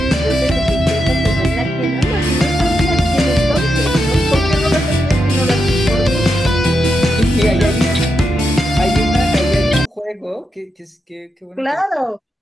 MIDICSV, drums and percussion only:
0, 0, Header, 1, 2, 480
1, 0, Start_track
1, 0, Tempo, 385356
1, 612, Time_signature, 4, 2, 24, 8
1, 12274, End_track
2, 0, Start_track
2, 0, Title_t, "Drums"
2, 137, Note_on_c, 9, 42, 84
2, 139, Note_on_c, 9, 38, 107
2, 261, Note_off_c, 9, 42, 0
2, 264, Note_off_c, 9, 38, 0
2, 373, Note_on_c, 9, 46, 63
2, 497, Note_off_c, 9, 46, 0
2, 610, Note_on_c, 9, 36, 101
2, 613, Note_on_c, 9, 42, 89
2, 735, Note_off_c, 9, 36, 0
2, 737, Note_off_c, 9, 42, 0
2, 848, Note_on_c, 9, 36, 93
2, 851, Note_on_c, 9, 42, 76
2, 972, Note_off_c, 9, 36, 0
2, 976, Note_off_c, 9, 42, 0
2, 1080, Note_on_c, 9, 38, 126
2, 1081, Note_on_c, 9, 42, 89
2, 1205, Note_off_c, 9, 38, 0
2, 1205, Note_off_c, 9, 42, 0
2, 1326, Note_on_c, 9, 36, 84
2, 1331, Note_on_c, 9, 42, 72
2, 1451, Note_off_c, 9, 36, 0
2, 1456, Note_off_c, 9, 42, 0
2, 1559, Note_on_c, 9, 42, 84
2, 1564, Note_on_c, 9, 36, 100
2, 1684, Note_off_c, 9, 42, 0
2, 1689, Note_off_c, 9, 36, 0
2, 1804, Note_on_c, 9, 36, 91
2, 1805, Note_on_c, 9, 42, 78
2, 1929, Note_off_c, 9, 36, 0
2, 1929, Note_off_c, 9, 42, 0
2, 2522, Note_on_c, 9, 36, 112
2, 2523, Note_on_c, 9, 49, 90
2, 2647, Note_off_c, 9, 36, 0
2, 2648, Note_off_c, 9, 49, 0
2, 2762, Note_on_c, 9, 44, 60
2, 2764, Note_on_c, 9, 46, 82
2, 2887, Note_off_c, 9, 44, 0
2, 2889, Note_off_c, 9, 46, 0
2, 2998, Note_on_c, 9, 44, 70
2, 2999, Note_on_c, 9, 38, 115
2, 2999, Note_on_c, 9, 46, 98
2, 3122, Note_off_c, 9, 44, 0
2, 3123, Note_off_c, 9, 38, 0
2, 3123, Note_off_c, 9, 46, 0
2, 3236, Note_on_c, 9, 44, 66
2, 3239, Note_on_c, 9, 46, 73
2, 3240, Note_on_c, 9, 36, 96
2, 3360, Note_off_c, 9, 44, 0
2, 3363, Note_off_c, 9, 46, 0
2, 3364, Note_off_c, 9, 36, 0
2, 3474, Note_on_c, 9, 46, 90
2, 3478, Note_on_c, 9, 36, 99
2, 3480, Note_on_c, 9, 44, 68
2, 3599, Note_off_c, 9, 46, 0
2, 3603, Note_off_c, 9, 36, 0
2, 3604, Note_off_c, 9, 44, 0
2, 3719, Note_on_c, 9, 44, 63
2, 3720, Note_on_c, 9, 36, 96
2, 3721, Note_on_c, 9, 46, 80
2, 3844, Note_off_c, 9, 36, 0
2, 3844, Note_off_c, 9, 44, 0
2, 3845, Note_off_c, 9, 46, 0
2, 3960, Note_on_c, 9, 44, 62
2, 3961, Note_on_c, 9, 46, 83
2, 3964, Note_on_c, 9, 38, 109
2, 4085, Note_off_c, 9, 44, 0
2, 4086, Note_off_c, 9, 46, 0
2, 4089, Note_off_c, 9, 38, 0
2, 4190, Note_on_c, 9, 44, 68
2, 4190, Note_on_c, 9, 46, 65
2, 4194, Note_on_c, 9, 36, 88
2, 4314, Note_off_c, 9, 44, 0
2, 4314, Note_off_c, 9, 46, 0
2, 4319, Note_off_c, 9, 36, 0
2, 4430, Note_on_c, 9, 44, 62
2, 4430, Note_on_c, 9, 46, 93
2, 4555, Note_off_c, 9, 44, 0
2, 4555, Note_off_c, 9, 46, 0
2, 4674, Note_on_c, 9, 44, 62
2, 4677, Note_on_c, 9, 46, 78
2, 4799, Note_off_c, 9, 44, 0
2, 4801, Note_off_c, 9, 46, 0
2, 4914, Note_on_c, 9, 44, 69
2, 4915, Note_on_c, 9, 38, 122
2, 4915, Note_on_c, 9, 46, 104
2, 5039, Note_off_c, 9, 44, 0
2, 5040, Note_off_c, 9, 38, 0
2, 5040, Note_off_c, 9, 46, 0
2, 5160, Note_on_c, 9, 36, 86
2, 5161, Note_on_c, 9, 44, 66
2, 5164, Note_on_c, 9, 46, 79
2, 5285, Note_off_c, 9, 36, 0
2, 5285, Note_off_c, 9, 44, 0
2, 5288, Note_off_c, 9, 46, 0
2, 5394, Note_on_c, 9, 46, 88
2, 5400, Note_on_c, 9, 36, 94
2, 5400, Note_on_c, 9, 44, 69
2, 5518, Note_off_c, 9, 46, 0
2, 5524, Note_off_c, 9, 36, 0
2, 5524, Note_off_c, 9, 44, 0
2, 5638, Note_on_c, 9, 44, 63
2, 5639, Note_on_c, 9, 46, 89
2, 5640, Note_on_c, 9, 36, 93
2, 5762, Note_off_c, 9, 44, 0
2, 5763, Note_off_c, 9, 46, 0
2, 5764, Note_off_c, 9, 36, 0
2, 5878, Note_on_c, 9, 44, 62
2, 5879, Note_on_c, 9, 46, 86
2, 5882, Note_on_c, 9, 38, 108
2, 6002, Note_off_c, 9, 44, 0
2, 6003, Note_off_c, 9, 46, 0
2, 6006, Note_off_c, 9, 38, 0
2, 6122, Note_on_c, 9, 46, 71
2, 6123, Note_on_c, 9, 44, 62
2, 6247, Note_off_c, 9, 44, 0
2, 6247, Note_off_c, 9, 46, 0
2, 6359, Note_on_c, 9, 36, 110
2, 6359, Note_on_c, 9, 44, 58
2, 6359, Note_on_c, 9, 46, 92
2, 6484, Note_off_c, 9, 36, 0
2, 6484, Note_off_c, 9, 44, 0
2, 6484, Note_off_c, 9, 46, 0
2, 6594, Note_on_c, 9, 44, 63
2, 6596, Note_on_c, 9, 46, 83
2, 6718, Note_off_c, 9, 44, 0
2, 6721, Note_off_c, 9, 46, 0
2, 6843, Note_on_c, 9, 44, 66
2, 6844, Note_on_c, 9, 38, 119
2, 6844, Note_on_c, 9, 46, 100
2, 6967, Note_off_c, 9, 44, 0
2, 6968, Note_off_c, 9, 38, 0
2, 6968, Note_off_c, 9, 46, 0
2, 7079, Note_on_c, 9, 44, 64
2, 7080, Note_on_c, 9, 36, 92
2, 7082, Note_on_c, 9, 46, 70
2, 7204, Note_off_c, 9, 36, 0
2, 7204, Note_off_c, 9, 44, 0
2, 7207, Note_off_c, 9, 46, 0
2, 7311, Note_on_c, 9, 46, 85
2, 7316, Note_on_c, 9, 36, 102
2, 7317, Note_on_c, 9, 44, 71
2, 7435, Note_off_c, 9, 46, 0
2, 7440, Note_off_c, 9, 36, 0
2, 7441, Note_off_c, 9, 44, 0
2, 7547, Note_on_c, 9, 44, 64
2, 7548, Note_on_c, 9, 46, 81
2, 7556, Note_on_c, 9, 36, 91
2, 7671, Note_off_c, 9, 44, 0
2, 7673, Note_off_c, 9, 46, 0
2, 7680, Note_off_c, 9, 36, 0
2, 7791, Note_on_c, 9, 44, 60
2, 7792, Note_on_c, 9, 46, 88
2, 7795, Note_on_c, 9, 38, 119
2, 7916, Note_off_c, 9, 44, 0
2, 7917, Note_off_c, 9, 46, 0
2, 7920, Note_off_c, 9, 38, 0
2, 8034, Note_on_c, 9, 36, 87
2, 8036, Note_on_c, 9, 44, 66
2, 8036, Note_on_c, 9, 46, 66
2, 8158, Note_off_c, 9, 36, 0
2, 8161, Note_off_c, 9, 44, 0
2, 8161, Note_off_c, 9, 46, 0
2, 8271, Note_on_c, 9, 44, 66
2, 8271, Note_on_c, 9, 46, 90
2, 8395, Note_off_c, 9, 46, 0
2, 8396, Note_off_c, 9, 44, 0
2, 8520, Note_on_c, 9, 44, 67
2, 8522, Note_on_c, 9, 46, 78
2, 8644, Note_off_c, 9, 44, 0
2, 8647, Note_off_c, 9, 46, 0
2, 8756, Note_on_c, 9, 44, 70
2, 8757, Note_on_c, 9, 38, 119
2, 8757, Note_on_c, 9, 46, 95
2, 8881, Note_off_c, 9, 44, 0
2, 8882, Note_off_c, 9, 38, 0
2, 8882, Note_off_c, 9, 46, 0
2, 8998, Note_on_c, 9, 44, 65
2, 9000, Note_on_c, 9, 36, 86
2, 9001, Note_on_c, 9, 46, 76
2, 9122, Note_off_c, 9, 44, 0
2, 9125, Note_off_c, 9, 36, 0
2, 9125, Note_off_c, 9, 46, 0
2, 9240, Note_on_c, 9, 36, 91
2, 9240, Note_on_c, 9, 46, 82
2, 9245, Note_on_c, 9, 44, 67
2, 9364, Note_off_c, 9, 36, 0
2, 9364, Note_off_c, 9, 46, 0
2, 9370, Note_off_c, 9, 44, 0
2, 9479, Note_on_c, 9, 44, 67
2, 9480, Note_on_c, 9, 46, 83
2, 9482, Note_on_c, 9, 36, 101
2, 9604, Note_off_c, 9, 44, 0
2, 9605, Note_off_c, 9, 46, 0
2, 9606, Note_off_c, 9, 36, 0
2, 9724, Note_on_c, 9, 44, 62
2, 9725, Note_on_c, 9, 46, 85
2, 9728, Note_on_c, 9, 38, 107
2, 9848, Note_off_c, 9, 44, 0
2, 9849, Note_off_c, 9, 46, 0
2, 9852, Note_off_c, 9, 38, 0
2, 9966, Note_on_c, 9, 44, 71
2, 9966, Note_on_c, 9, 46, 69
2, 10091, Note_off_c, 9, 44, 0
2, 10091, Note_off_c, 9, 46, 0
2, 10195, Note_on_c, 9, 46, 81
2, 10196, Note_on_c, 9, 44, 60
2, 10201, Note_on_c, 9, 36, 109
2, 10320, Note_off_c, 9, 44, 0
2, 10320, Note_off_c, 9, 46, 0
2, 10326, Note_off_c, 9, 36, 0
2, 10448, Note_on_c, 9, 44, 64
2, 10451, Note_on_c, 9, 46, 81
2, 10573, Note_off_c, 9, 44, 0
2, 10575, Note_off_c, 9, 46, 0
2, 10681, Note_on_c, 9, 44, 67
2, 10682, Note_on_c, 9, 38, 127
2, 10682, Note_on_c, 9, 46, 93
2, 10805, Note_off_c, 9, 44, 0
2, 10806, Note_off_c, 9, 38, 0
2, 10807, Note_off_c, 9, 46, 0
2, 10916, Note_on_c, 9, 44, 67
2, 10919, Note_on_c, 9, 46, 72
2, 10921, Note_on_c, 9, 36, 92
2, 11041, Note_off_c, 9, 44, 0
2, 11044, Note_off_c, 9, 46, 0
2, 11046, Note_off_c, 9, 36, 0
2, 11152, Note_on_c, 9, 46, 85
2, 11158, Note_on_c, 9, 36, 91
2, 11158, Note_on_c, 9, 44, 71
2, 11277, Note_off_c, 9, 46, 0
2, 11283, Note_off_c, 9, 36, 0
2, 11283, Note_off_c, 9, 44, 0
2, 11391, Note_on_c, 9, 44, 65
2, 11392, Note_on_c, 9, 46, 80
2, 11399, Note_on_c, 9, 36, 89
2, 11515, Note_off_c, 9, 44, 0
2, 11517, Note_off_c, 9, 46, 0
2, 11523, Note_off_c, 9, 36, 0
2, 11633, Note_on_c, 9, 44, 64
2, 11634, Note_on_c, 9, 46, 86
2, 11637, Note_on_c, 9, 38, 113
2, 11757, Note_off_c, 9, 44, 0
2, 11759, Note_off_c, 9, 46, 0
2, 11761, Note_off_c, 9, 38, 0
2, 11877, Note_on_c, 9, 36, 89
2, 11879, Note_on_c, 9, 44, 67
2, 11879, Note_on_c, 9, 46, 70
2, 12002, Note_off_c, 9, 36, 0
2, 12003, Note_off_c, 9, 44, 0
2, 12003, Note_off_c, 9, 46, 0
2, 12114, Note_on_c, 9, 44, 65
2, 12114, Note_on_c, 9, 46, 91
2, 12239, Note_off_c, 9, 44, 0
2, 12239, Note_off_c, 9, 46, 0
2, 12274, End_track
0, 0, End_of_file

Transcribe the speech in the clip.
Si yo soy tu princesa, tu reina, ¿a quién amas? Si no es a mí, ¿a quién entonces, no? ¿Por qué no vas a hacer si no lo haces por mí? Y, y ahí hay hay una, ahí hay un juego que, que es que, que bueno que- claro,